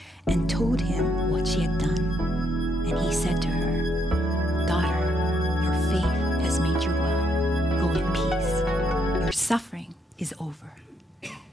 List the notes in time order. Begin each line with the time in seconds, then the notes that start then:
0.27 F#1 E3 F#3 A3 C#4 E4 F#4 C#5 A5 E6 G#6
0.99 E3 F#3 A3 C#4 F#4
2.19 E1 E3 G#3 B3 D4 E4 G#4 D5 B5
2.91 E3 G#3 B3 D4 E4
4.11 D2 E3 F#3 A3 D4 E4 F#4 A5 E6
4.83 E3 F#3 A3 D4 F#4
6.03 C#2 E3 G#3 B3 C#4 E4 G#4 C#5 B5
6.75 E3 G#3 B3 C#4 E4
7.71 E3 G#3 B3 C#4 E4
7.95 F#1 E3 F#3 A3 C#4 E4 F#4 C#5 A5
8.07 F#3
8.19 A4
8.32 F#5
8.43 B4
8.67 E3 F#3 A3 C#4 F#4
8.80 F#4
8.91 A4 F#5
9.15 F#4
9.28 F#4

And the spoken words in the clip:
and told him what she had done. And he said to her, Daughter, your faith has made you well. Go in peace. Your suffering is over.